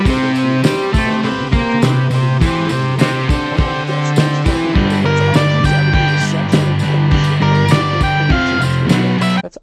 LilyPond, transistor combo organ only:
\new Staff \with { instrumentName = "Transistor combo organ" } { \time 4/4 \key g \mixolydian \tempo 4 = 102 <c' g' c''>8 <c' g' c''>8 <c' g' c''>8 <c' g' c''>8 <c' g' b'>8 <c' g' c''>8 <c' g' b'>8 <c' g' c''>8 | <c' g' c''>8 <c' g' c''>8 <c' g' c''>8 <c' g' c''>8 <c' g' c''>8 <c' g' c''>8 <c' g' c''>8 <c' g' b'>8 | <d' g' b'>8 <d' g' b'>8 <d' g' b'>8 <d' g' b'>8 <d' g' b'>8 <d' g' b'>8 <d' g' b'>8 <d' g' b'>8 | <d' g' b'>8 <d' g' d''>8 <d' g' b'>8 <d' g' b'>8 <c' f' c''>8 <c' f' c''>8 <b fis' b'>8 <b fis' b'>8 | }